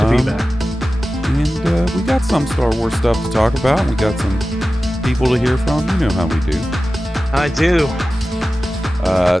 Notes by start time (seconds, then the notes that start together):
Already playing: A3 A4 E5 E6
0.08 A3, snare, closed hi-hat, shaker
0.18 A1, cross-stick, open hi-hat, tambourine, shaker
0.29 A1 A3, closed hi-hat, shaker
0.39 A3, kick, clap, closed hi-hat, tambourine, shaker
0.50 closed hi-hat, shaker
0.59 A1 E3 A3 E4 B5, cross-stick, open hi-hat, tambourine, shaker
0.70 A1, snare, closed hi-hat, shaker
0.82 kick, snare, clap, closed hi-hat, tambourine, shaker
0.92 closed hi-hat, shaker
1.03 A1 A3, cross-stick, snare, open hi-hat, tambourine, shaker
1.13 A1 C4, snare, closed hi-hat, shaker
1.24 kick, clap, closed hi-hat, tambourine, shaker
1.34 A3, snare, closed hi-hat, shaker
1.45 A1, open hi-hat, tambourine, shaker
1.56 A1 A3, closed hi-hat, shaker
1.66 A3, kick, snare, clap, closed hi-hat, tambourine, shaker
1.77 closed hi-hat, shaker
1.87 A1 A3, cross-stick, open hi-hat, tambourine, shaker
1.98 A1, snare, closed hi-hat, shaker
2.08 kick, clap, closed hi-hat, tambourine, shaker
2.19 closed hi-hat, shaker
2.29 A1 E3 A3 E4, cross-stick, snare, open hi-hat, tambourine, shaker
2.40 A1 C4, closed hi-hat, shaker
2.50 kick, snare, clap, closed hi-hat, tambourine, shaker
2.61 A3, closed hi-hat, shaker
2.72 A1, cross-stick, open hi-hat, tambourine, shaker
2.82 A1 A3, snare, closed hi-hat, shaker
2.93 kick, clap, closed hi-hat, tambourine, shaker
3.04 closed hi-hat, shaker
3.14 A1 E3 A3 E4, open hi-hat, tambourine, shaker
3.24 A1 E3 A3 E4, closed hi-hat, shaker
3.34 kick, snare, clap, closed hi-hat, tambourine, shaker
3.46 snare, closed hi-hat, shaker
3.56 A1 A3, cross-stick, open hi-hat, tambourine, shaker
3.67 A1 C4, closed hi-hat, shaker
3.77 kick, clap, closed hi-hat, tambourine, shaker
3.88 closed hi-hat, shaker
3.97 A1 E3 A3 E4 E6, cross-stick, open hi-hat, tambourine, shaker
4.09 A1 C4, snare, closed hi-hat, shaker
4.20 kick, snare, clap, closed hi-hat, tambourine, shaker
4.30 A3, closed hi-hat, shaker
4.41 A1, cross-stick, snare, open hi-hat, tambourine, shaker
4.51 A1 A3, snare, closed hi-hat, shaker
4.61 A3, kick, clap, closed hi-hat, tambourine, shaker
4.73 snare, closed hi-hat, shaker
4.83 A1 A3, open hi-hat, tambourine, shaker
4.94 A1, closed hi-hat, shaker
5.04 kick, snare, clap, closed hi-hat, tambourine, shaker
5.15 closed hi-hat, shaker
5.25 A1 A3, cross-stick, open hi-hat, tambourine, shaker
5.35 A1 C4, snare, closed hi-hat, shaker
5.46 kick, clap, closed hi-hat, tambourine, shaker
5.57 A3, closed hi-hat, shaker
5.67 A1 E3 A3 E4, cross-stick, snare, open hi-hat, tambourine, shaker
5.78 A1 A3, closed hi-hat, shaker
5.88 A3, kick, snare, clap, closed hi-hat, tambourine, shaker
5.99 closed hi-hat, shaker
6.10 A1 A3, cross-stick, open hi-hat, tambourine, shaker
6.20 A1, snare, closed hi-hat, shaker
6.31 kick, clap, closed hi-hat, tambourine, shaker
6.42 closed hi-hat, shaker
6.52 A1 A3, open hi-hat, tambourine, shaker
6.63 A1 C4, closed hi-hat, shaker
6.73 kick, snare, clap, closed hi-hat, tambourine, shaker
6.84 A3, snare, closed hi-hat, shaker
6.94 A1, cross-stick, open hi-hat, tambourine, shaker
7.05 A1 A3, closed hi-hat, shaker
7.14 A3, kick, clap, closed hi-hat, tambourine, shaker
7.26 closed hi-hat, shaker
7.34 A1 E3 A3 E4 B5, cross-stick, open hi-hat, tambourine, shaker
7.47 A1, snare, closed hi-hat, shaker
7.57 kick, snare, clap, closed hi-hat, tambourine, shaker
7.68 closed hi-hat, shaker
7.78 A1 A3, cross-stick, snare, open hi-hat, tambourine, shaker
7.89 A1 C4, snare, closed hi-hat, shaker
8.00 kick, clap, closed hi-hat, tambourine, shaker
8.11 A3, snare, closed hi-hat, tambourine, shaker
8.21 A1, snare, open hi-hat, shaker
8.32 A1 A3, closed hi-hat, tambourine, shaker
8.42 kick, snare, clap, closed hi-hat, tambourine, shaker
8.53 closed hi-hat, shaker
8.63 A1 A3, cross-stick, snare, open hi-hat, tambourine, shaker
8.73 A1, snare, closed hi-hat, tambourine, shaker
8.84 kick, clap, closed hi-hat, tambourine, shaker
8.95 closed hi-hat, shaker
9.05 A1 E3 A3 E4, cross-stick, snare, open hi-hat, tambourine, shaker
9.16 A1 C4, closed hi-hat, shaker
9.26 kick, snare, clap, closed hi-hat, tambourine, shaker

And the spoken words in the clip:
to be Um, back. And uh, we got some Star Wars stuff to talk about. And we got some people to hear from. You know how we do. I do. Uh,